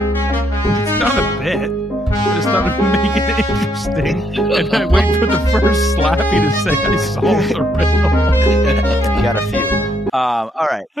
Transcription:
Already playing: upright bass C#2, upright piano G#3 G#4 G#5
0.14 trumpet section C#4
0.28 trumpet section A#3, upright piano C#4 C#5 F5
0.51 trumpet section G#3
0.65 upright bass G#1, upright piano G#3 G#4 G#5
0.86 trumpet section D#4
1.00 upright bass G1, upright piano C#4 C#5 F5
1.04 trumpet section C#4
1.17 upright bass G#1, upright piano G#3 G#4 G#5
1.53 upright piano G#3 G#4 G#5
1.89 upright piano C4 C5 D#5
2.06 upright bass G#2
2.11 trumpet section G#3
2.25 upright piano G#3 G#4 G#5
2.43 trumpet section A#3, upright piano C4 C5 D#5
2.60 upright bass C#2, trumpet section C4
2.78 upright piano G#3 G#4 G#5, trumpet section C#4
3.13 upright piano C#4 C#5 F5
3.48 upright bass G#1, upright piano G#3 G#4 G#5
3.84 upright bass G1, upright piano C#4 C#5 F5
4.01 upright bass G#1, upright piano G#3 G#4 G#5
4.37 upright piano G#3 G#4 G#5
4.73 upright piano C4 C5 D#5
4.90 upright bass D#2, trumpet section G#4
5.08 upright piano G#3 G#4 G#5
5.27 upright piano C4 C5 D#5, trumpet section A#4
5.43 upright bass C#2, trumpet section C5
5.62 upright piano G#3 G#4 G#5, trumpet section C#5
5.98 upright piano C#4 C#5 F5, trumpet section A#4
6.17 trumpet section G#4
6.33 upright bass G#1, upright piano G#3 G#4 G#5
6.53 trumpet section D#5
6.68 upright bass G1, upright piano C#4 C#5 F5, trumpet section C#5
6.86 upright bass G#1, upright piano G#3 G#4 G#5
7.22 upright piano G#3 G#4 G#5
7.57 upright piano C4 C5 D#5
7.74 upright bass D#2
7.79 trumpet section G#4
7.93 upright piano G#3 G#4 G#5
8.11 upright piano C4 C5 D#5, trumpet section A#4
8.29 upright bass C#2, trumpet section C5
8.46 upright piano G#3 G#4 G#5
8.65 trumpet section C#5
8.82 upright piano C#4 C#5 F5, trumpet section A#4
9.01 trumpet section G#4
9.17 upright bass G#1, upright piano G#3 G#4 G#5
9.35 trumpet section D#5
9.52 upright bass G1, upright piano C#4 C#5 F5, trumpet section C#5
9.70 upright bass G#1, upright piano G#3 G#4 G#5
10.06 upright piano G#3 G#4

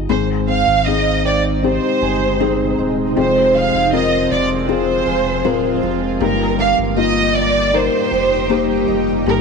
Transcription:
Already playing: felt piano D#4 F4 G4 G#4
0.09 sub bass G#1, steel-string acoustic guitar G#2, felt piano G#2 D#3 C4 D#4 G#4, ambient pad C3 D#3 G#3 C4 D#4, violin section C5
0.48 steel-string acoustic guitar C4, violin section F5
0.67 sub bass G#1
0.86 felt piano C4 D#4 G#4, steel-string acoustic guitar D#4, violin section D#5
1.25 steel-string acoustic guitar C4, violin section D5
1.63 felt piano C4 D#4 G4, steel-string acoustic guitar D#4, violin section C5
2.02 sub bass G1, steel-string acoustic guitar G#4
2.40 felt piano C4 D#4 G#4, steel-string acoustic guitar C4
2.78 sub bass D#1, steel-string acoustic guitar D#4
3.16 sub bass F1, steel-string acoustic guitar F2, felt piano C3 C4 F4 G#4, ambient pad F3 F4, violin section C5
3.55 steel-string acoustic guitar G#3, violin section F5
3.74 sub bass F1
3.92 felt piano C4 F4 A#4, steel-string acoustic guitar F4, violin section D#5
4.31 sub bass F1, steel-string acoustic guitar G#3, violin section D5
4.68 felt piano C4 F4 G#4, steel-string acoustic guitar F4, violin section C5
5.06 sub bass F1, steel-string acoustic guitar G#4
5.44 sub bass D1, steel-string acoustic guitar G#3, felt piano C4 F4 A#4
5.83 sub bass F1, steel-string acoustic guitar F4
6.20 sub bass G1, steel-string acoustic guitar G2, felt piano G2 G3 A#3 D#4 G4, ambient pad A#2 D#3 G3 D#4 G4, violin section A#4
6.59 steel-string acoustic guitar A#3, violin section F5
6.78 sub bass G1
6.97 felt piano A#3 D#4 F4, steel-string acoustic guitar D#4, violin section D#5
7.35 steel-string acoustic guitar A#3, violin section D5
7.73 felt piano A#3 D#4 A#4, steel-string acoustic guitar D#4, violin section C5
8.11 sub bass F1, steel-string acoustic guitar G4
8.49 felt piano A#3 D#4 G4, steel-string acoustic guitar A#3
8.88 sub bass F1, steel-string acoustic guitar D#4
9.26 sub bass G1, steel-string acoustic guitar G2, felt piano G2 G3 A#3 D#4 G4, violin section A#4

